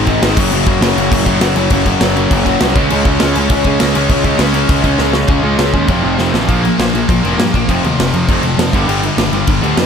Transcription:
Already playing: picked electric bass G#1, distorted electric guitar G#2 D#3 G#3
0.06 overdriven electric guitar G#2 D#3 G#3, kick, crash
0.22 picked electric bass G#1, overdriven electric guitar G#2 D#3 G#3, snare, crash
0.37 picked electric bass F#1, overdriven electric guitar F#2 C#3 F#3, kick, crash
0.52 picked electric bass F#1, overdriven electric guitar F#2 C#3 F#3, crash
0.66 picked electric bass F#1, overdriven electric guitar F#2 C#3 F#3, kick, crash
0.81 picked electric bass F#1, overdriven electric guitar F#2 C#3 F#3, snare, crash
0.96 picked electric bass F#1, overdriven electric guitar F#2 C#3 F#3, crash
1.12 picked electric bass F#1, overdriven electric guitar F#2 C#3 F#3, kick, crash
1.26 picked electric bass F#1, overdriven electric guitar F#2 C#3 F#3, kick, crash
1.41 picked electric bass F#1, overdriven electric guitar F#2 C#3 F#3, snare, crash
1.55 picked electric bass F#1, overdriven electric guitar F#2 C#3 F#3, crash
1.70 picked electric bass F#1, overdriven electric guitar F#2 C#3 F#3, kick, crash
1.86 overdriven electric guitar F#2 C#3 F#3, kick, crash
2.01 picked electric bass F#1, overdriven electric guitar F#2 C#3 F#3, snare, crash
2.16 overdriven electric guitar F#2 C#3 F#3, crash
2.31 picked electric bass F#1, overdriven electric guitar F#2 C#3 F#3, kick, crash
2.46 overdriven electric guitar F#2 C#3 F#3, kick, crash
2.60 picked electric bass C2, overdriven electric guitar F#2 C#3 F#3, snare, crash
2.76 picked electric bass C#2, overdriven electric guitar C#3 G#3 C#4, kick, crash
2.90 picked electric bass C#2, overdriven electric guitar C#3 G#3 C#4, crash
3.05 picked electric bass C#2, overdriven electric guitar C#3 G#3 C#4, kick, crash
3.20 picked electric bass C#2, overdriven electric guitar C#3 G#3 C#4, snare, crash
3.35 picked electric bass C#2, overdriven electric guitar C#3 G#3 C#4, crash
3.50 picked electric bass C#2, overdriven electric guitar C#3 G#3 C#4, kick, crash
3.64 picked electric bass C#2, overdriven electric guitar C#3 G#3, distorted electric guitar C#4, kick, crash
3.68 overdriven electric guitar C#4
3.80 picked electric bass C#2, overdriven electric guitar C#3 G#3 C#4, snare, crash
3.95 picked electric bass C#2, overdriven electric guitar C#3 G#3 C#4, crash
4.09 picked electric bass C#2, overdriven electric guitar C#3 G#3 C#4, kick, crash
4.24 overdriven electric guitar C#3 G#3 C#4, kick, crash
4.38 picked electric bass C#2, overdriven electric guitar C#3 G#3 C#4, snare, crash
4.53 overdriven electric guitar C#3 G#3 C#4, crash
4.67 picked electric bass C#2, overdriven electric guitar C#3 G#3 C#4, kick, crash
4.82 overdriven electric guitar C#3 G#3 C#4, kick, crash
4.87 distorted electric guitar C#3
4.98 picked electric bass C#2, overdriven electric guitar C#3 G#3 C#4, snare
5.13 overdriven electric guitar C#3 G#3 C#4, snare
5.28 picked electric bass C#2, overdriven electric guitar C#3 G#3 C#4, kick, crash
5.42 picked electric bass C#2, overdriven electric guitar C#3 G#3 C#4
5.58 picked electric bass C#2, overdriven electric guitar C#3 G#3 C#4, snare, crash
5.74 picked electric bass D#2, overdriven electric guitar C#3 G#3 C#4, kick
5.88 picked electric bass F1, overdriven electric guitar F2 C3 F3, kick, crash
6.04 picked electric bass F1, overdriven electric guitar F2 C3 F3
6.19 picked electric bass F1, overdriven electric guitar F2 C3 F3, snare
6.33 picked electric bass A1, overdriven electric guitar F2 C3 F3, snare
6.49 picked electric bass A#1, overdriven electric guitar A#2 F3 A#3, kick, crash
6.63 overdriven electric guitar A#2 F3, distorted electric guitar A#3, crash
6.78 picked electric bass A#1, overdriven electric guitar A#2 F3, distorted electric guitar A#3, snare, crash
6.94 picked electric bass A#1, overdriven electric guitar A#2 F3, distorted electric guitar A#3, crash
7.08 picked electric bass A#1, overdriven electric guitar A#2 F3, distorted electric guitar A#3, kick, crash
7.22 picked electric bass F1, overdriven electric guitar A#2 F3, distorted electric guitar A#3, crash
7.26 overdriven electric guitar A#3
7.38 picked electric bass G2, overdriven electric guitar A#2 F3, distorted electric guitar A#3, snare, crash
7.53 picked electric bass A#1, overdriven electric guitar A#2 F3, distorted electric guitar A#3, kick, crash
7.69 picked electric bass F1, overdriven electric guitar F2 C3 F3, kick, crash
7.83 picked electric bass D#2, overdriven electric guitar F2 C3, distorted electric guitar F3, crash
7.99 picked electric bass F1, overdriven electric guitar F2 C3, distorted electric guitar F3, snare, crash
8.13 picked electric bass F2, overdriven electric guitar F2 C3, distorted electric guitar F3, crash
8.28 picked electric bass F1, overdriven electric guitar F2 C3 F3, kick, crash
8.43 picked electric bass F1, overdriven electric guitar F2 C3, distorted electric guitar F3, crash
8.58 picked electric bass F2, overdriven electric guitar F2 C3, distorted electric guitar F3, snare, crash
8.73 picked electric bass G1, overdriven electric guitar G2 D3 G3, kick, crash
8.87 picked electric bass G1, overdriven electric guitar G2 D3 G3, crash
9.03 overdriven electric guitar G2 D3, distorted electric guitar G3, crash
9.17 picked electric bass G1, overdriven electric guitar G2 D3, distorted electric guitar G3, snare, crash
9.21 overdriven electric guitar D3
9.31 picked electric bass G1, overdriven electric guitar G2 D3, distorted electric guitar G3, crash
9.47 picked electric bass G1, overdriven electric guitar G2 D3, distorted electric guitar G3, kick, crash
9.61 picked electric bass D2, overdriven electric guitar G2 D3 G3, crash
9.77 picked electric bass F2, overdriven electric guitar G2 D3, distorted electric guitar G3, snare, crash

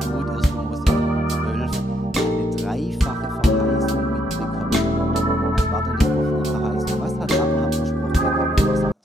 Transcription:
Already playing: fingered electric bass D2, upright piano G2 A#3 F4 G4 A#4 D5
0.01 tonewheel organ G3 A#3 D4 F4, closed hi-hat
0.44 kick, closed hi-hat
0.86 fingered electric bass D#2, upright piano D#3 A#3 D#4 G4 D5, tonewheel organ G3 A#3 D#4 F4 D5, kick, closed hi-hat
1.30 closed hi-hat
1.72 fingered electric bass C2, cross-stick, closed hi-hat
2.14 fingered electric bass A#1, upright piano A#3 D#4 G4 A4, cross-stick, closed hi-hat
2.58 closed hi-hat
3.01 tonewheel organ E4 G4, kick, closed hi-hat
3.44 fingered electric bass C#2, upright piano C#3 A3 E4 G4 C#5, tonewheel organ G3 B3 C#4, kick, closed hi-hat
3.88 closed hi-hat
4.29 fingered electric bass A1, closed hi-hat
4.71 fingered electric bass E1, upright piano A3 E4 G4 E5, tonewheel organ E4, cross-stick, closed hi-hat
5.13 tonewheel organ G3 B3 C#4 E4 A4, closed hi-hat
5.58 kick, closed hi-hat
5.93 tonewheel organ G4
5.99 fingered electric bass D2, upright piano D3 A3 D4 F#4 C5, tonewheel organ F#3 A3 C4 F#4, kick, closed hi-hat
6.45 closed hi-hat
6.86 fingered electric bass C2, cross-stick, closed hi-hat
7.27 fingered electric bass D#2, upright piano D#3 A#3 D#4 F#4, tonewheel organ F3 C#4 G4, closed hi-hat
7.31 upright piano C#5, cross-stick
7.37 upright piano G4
7.72 closed hi-hat
8.15 tonewheel organ C4 D#4 G#4, kick, closed hi-hat
8.56 fingered electric bass G#1, upright piano C3 G#3 D#4 G4 A#4, tonewheel organ A#3 C4 G4, kick, closed hi-hat
8.65 upright piano C5

